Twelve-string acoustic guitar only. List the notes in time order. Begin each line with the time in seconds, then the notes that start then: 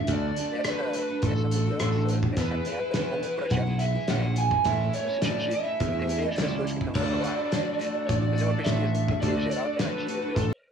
0.08 D3 A3 D4 F#4
0.37 D3 A3 D4 F#4
0.51 A3 D4 F#4
0.67 D3 A3 D4 F#4
0.94 D3 A3 D4 F#4
1.09 A3 D4 F#4
1.38 A3 D4 F#4
1.52 D3 A3 D4 F#4
1.66 A3 D4 F#4
1.81 D3 A3 D4 F#4
1.95 A3 D4 F#4
2.37 E2 B2 E3 G#3 B3 E4
2.65 E3 G#3 B3 E4
2.79 E3 G#3 B3 E4
2.94 E2 B2 E3 G#3 B3 E4
3.22 E3 G#3 B3 E4
3.37 E3 G#3 B3 E4
3.65 E3 G#3 B3 E4
3.79 E3 G#3 B3 E4
3.94 E3 G#3 B3 E4
4.07 E2 B2 E3 G#3 B3 E4
4.23 E3 G#3 B3 E4
4.65 A2 E3 A3 C#4 E4
4.93 E3 A3 C#4 E4
5.08 A3 C#4 E4
5.22 A2 E3 A3 C#4 E4
5.50 E3 A3 C#4 E4
5.63 A3 C#4 E4
5.93 A3 C#4 E4
6.07 E3 A3 C#4 E4
6.22 A3 C#4 E4
6.36 A2 E3 A3 C#4 E4
6.50 A3 C#4 E4
6.94 D3 A3 D4 F#4
7.23 D3 A3 D4 F#4
7.37 A3 D4 F#4
7.51 D3 A3 D4 F#4
7.79 D3 A3 D4 F#4
7.93 A3 D4 F#4
8.22 A3 D4 F#4
8.36 D3 A3 D4 F#4
8.49 A3 D4 F#4
8.64 D3 A3 D4 F#4
8.78 A3 D4 F#4
9.22 D3 A3 D4 F#4
9.49 D3 A3 D4 F#4
9.63 A3 D4 F#4
9.79 D3 A3 D4 F#4
10.07 D3 A3 D4 F#4
10.22 A3 D4 F#4
10.49 F#4